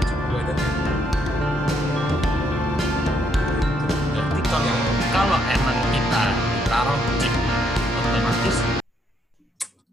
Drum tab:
CC |----------------|----------------|x---------------|----------------|
SD |----o-------o---|----o-------o---|o---o---o---o---|o---o---o---o---|
T2 |---------------o|------o-----o--o|-----o-------o--|-----o-------o--|
FT |o---o-o--o--o---|o---o-o--o--o---|o--o-o--o-o--o--|o--o-o--o-o--o--|
BD |o-------o-------|o-------o-o-----|o-------o-------|o-------o-------|